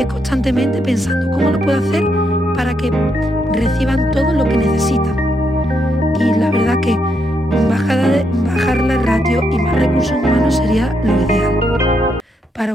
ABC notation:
X:1
M:4/4
L:1/8
Q:"Swing" 1/4=118
K:Cm
V:1 name="Tonewheel organ"
z4 C E G A- | A2 z2 E2 C E | E G3 E2 C E | E G3 z4 |
z A G =E (3F G F _E D | E2 z2 [A,EFA] [B,B] [CFAc] z |]
V:2 name="Hollow-body jazz guitar"
z2 [G,B,E] z2 [G,B,E] z2 | z3 [E,A,C] z4 | z [G,B,E]3 z4 | z4 z [G,B,E] z [F,CEA] |
z6 [F,CEA] z | [F,CEA] z2 [F,CEA] z4 |]
V:3 name="Tonewheel organ" clef=bass
C,,2 G,,2 F,,2 G,,2 | F,,2 E,,2 A,,, A,,, B,,,2 | C,,2 E,,2 C,,2 E,,2 | G,,2 F,,2 E,,2 G,,2 |
F,,2 C,,2 E,,2 D,, D,, | C,,2 B,,,2 A,,,2 B,,, B,,, |]